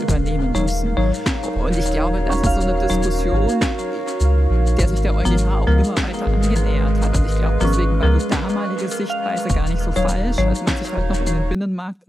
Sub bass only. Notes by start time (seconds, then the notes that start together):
0.08 D#1
0.55 D#1
0.97 G#1
1.55 D#1
2.44 D#1
2.90 D#1
3.32 G#1
4.20 C#2
4.50 A#1
4.79 G#1
5.26 G#1
5.67 C#2
6.26 G#1
7.14 G#1
7.61 G#1
8.03 C#2
9.50 D#1
9.96 D#1
10.38 G#1
10.97 D#1